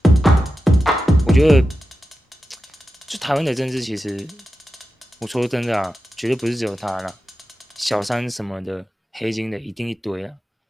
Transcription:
0.05 kick, closed hi-hat
0.16 closed hi-hat
0.26 kick, clap, closed hi-hat
0.37 closed hi-hat
0.46 closed hi-hat
0.57 closed hi-hat
0.66 kick, closed hi-hat, open hi-hat
0.74 closed hi-hat
0.81 closed hi-hat
0.87 clap, closed hi-hat
0.98 closed hi-hat
1.08 kick, closed hi-hat
1.19 closed hi-hat
1.29 kick, closed hi-hat
1.40 closed hi-hat
1.50 kick, closed hi-hat
1.70 closed hi-hat
1.81 closed hi-hat
1.91 closed hi-hat
2.02 closed hi-hat
2.11 closed hi-hat
2.32 closed hi-hat
2.43 closed hi-hat
2.53 closed hi-hat
2.64 closed hi-hat
2.74 closed hi-hat
2.81 closed hi-hat
2.88 closed hi-hat
2.94 closed hi-hat
3.01 closed hi-hat
3.08 closed hi-hat
3.15 closed hi-hat
3.36 closed hi-hat
3.47 closed hi-hat
3.57 closed hi-hat
3.68 closed hi-hat
3.77 closed hi-hat
3.97 closed hi-hat
4.08 closed hi-hat
4.19 closed hi-hat
4.29 closed hi-hat
4.39 closed hi-hat
4.46 closed hi-hat
4.53 closed hi-hat
4.60 closed hi-hat
4.67 closed hi-hat
4.74 closed hi-hat
4.81 closed hi-hat
5.01 closed hi-hat
5.12 closed hi-hat
5.22 closed hi-hat
5.34 closed hi-hat
5.42 closed hi-hat
5.63 closed hi-hat
5.74 closed hi-hat
5.84 closed hi-hat
5.95 closed hi-hat
6.05 closed hi-hat
6.12 closed hi-hat
6.19 closed hi-hat
6.26 closed hi-hat
6.32 closed hi-hat
6.39 closed hi-hat
6.46 closed hi-hat
6.67 closed hi-hat
6.78 closed hi-hat
6.88 closed hi-hat
6.99 closed hi-hat
7.08 closed hi-hat
7.28 closed hi-hat
7.40 closed hi-hat
7.50 closed hi-hat
7.60 closed hi-hat
7.70 closed hi-hat
7.76 closed hi-hat
7.81 closed hi-hat
7.86 closed hi-hat
7.91 closed hi-hat
8.02 closed hi-hat
8.12 closed hi-hat

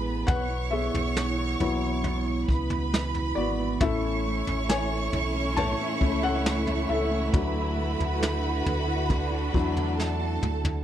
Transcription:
Already playing: A1 E2 E3 G#3 B3 E4 G#4 B4 G#5 B5
0.06 B3
0.27 B1 B2 B4 C#5 F#5 C#6, kick, floor tom
0.50 E4
0.71 B3 G#4 E5
0.93 B1 E4, floor tom
1.17 E3, snare
1.39 F#4
1.60 B1 F#3 B3 E4, floor tom
1.83 E4
2.04 B2, floor tom
2.26 E4
2.48 C#2 B3 B4 B5, kick
2.70 E4, floor tom
2.93 E3, snare
3.15 F#4, floor tom
3.35 G#1 B3 F#4 D5
3.60 E4
3.81 A1 A2 A3 C#4 E4 A4 C#5 E5 C#6, kick, floor tom
4.04 C#4
4.26 A3
4.47 A1 C#4, floor tom
4.69 E3 C#5 G#5, snare
4.92 A4
5.13 B1 A3, floor tom
5.36 C#4
5.56 A2 C#5 A5, floor tom
5.79 C#4
6.00 C#2 A3 C#4 E4, kick
6.23 C#4 A4 F#5
6.44 E3, snare
6.66 A4, floor tom
6.88 C#2 A3 A4 E5
7.11 C#4
7.32 D2 D3 F#3 D4 E4 F#4 B4 B5, kick, floor tom
7.54 E4
7.76 A3
7.98 D2 E4, floor tom
8.20 A3, snare
8.43 F#4
8.65 D2 A3, floor tom
8.87 E4
9.09 D3 D4, kick, floor tom
9.30 E4
9.52 E2 F#3 A3 D4 E4, kick
9.76 E4, floor tom
9.97 A3 A4 A5, snare
10.20 F#4
10.42 D2 A3, mid tom
10.64 E4, floor tom

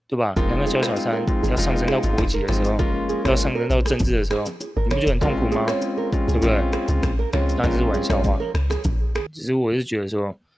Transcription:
0.36 F1 G#3 C4 D#4 F4 A#4, kick, low conga, shaker
0.67 G#4, low bongo, shaker
0.82 G#3 C4 D#4 F4 C5, finger snap, cross-stick, shaker
0.96 high bongo, shaker
1.13 A#4
1.27 G#3 C4 D#4 F4, kick, shaker
1.43 G#1 G#4, high bongo, shaker
1.57 F1 G#3 C4 D#4 F4, high bongo, low bongo, low conga, shaker
1.88 G#4, finger snap, cross-stick, shaker
2.03 G#1 G#3 C4 D#4 F4, low bongo, shaker
2.18 F1, finger snap, kick, cross-stick, high bongo, shaker
2.34 A#4
2.48 G#1 G#3 C4 D#4 F4 C5, finger snap, cross-stick, low conga, shaker
2.64 shaker
2.79 F#1 G#3 A#3 C#4 F4 A#4, kick, low conga, shaker
3.09 G#4, low bongo, shaker
3.25 G#1 G#3 A#3 C#4 F4 C#5, finger snap, kick, cross-stick, shaker
3.39 high bongo, shaker
3.55 A#4
3.70 A#1, shaker
3.85 G#4, finger snap, cross-stick, high bongo, shaker
3.99 F#1, kick, high bongo, low bongo, low conga, shaker
4.30 G#4, finger snap, cross-stick, shaker
4.46 low bongo, shaker
4.60 high bongo, shaker
4.77 G#1 A#4
4.90 C#5, finger snap, cross-stick, low conga, shaker
5.07 F1, shaker
5.21 A#1 G#3 C4 C#4 F4 A#4, kick, low conga, shaker
5.52 G#4, low bongo, shaker
5.67 G#3 C4 C#4 F4 C#5, finger snap, cross-stick, shaker
5.81 high bongo, shaker
5.98 A#4
6.12 G#3 C4 C#4 F4, kick, shaker
6.28 C#2 G#4, high bongo, shaker
6.42 A#1 G#3 C4 C#4 F4, high bongo, low bongo, low conga, shaker
6.73 G#4, finger snap, cross-stick, shaker
6.88 C#2 G#3 C4 C#4 F4, low bongo, shaker
7.03 A#1, finger snap, kick, cross-stick, high bongo, shaker
7.19 A#4
7.33 C#2 G#3 C4 C#4 F4 C#5, finger snap, cross-stick, low conga, shaker
7.49 shaker
7.64 A#1 G#3 C4 C#4 F4 A#4, kick, low conga, shaker
7.94 G#4, low bongo, shaker
8.10 A#1 G#3 C4 C#4 F4 C#5, finger snap, kick, cross-stick, shaker
8.24 kick, high bongo, shaker
8.40 A#4
8.55 C#2, finger snap, cross-stick, shaker
8.70 G#4, finger snap, cross-stick, high bongo, low bongo, shaker
8.84 A#1, kick, high bongo, low bongo, low conga, shaker
9.15 G#4, finger snap, cross-stick, shaker

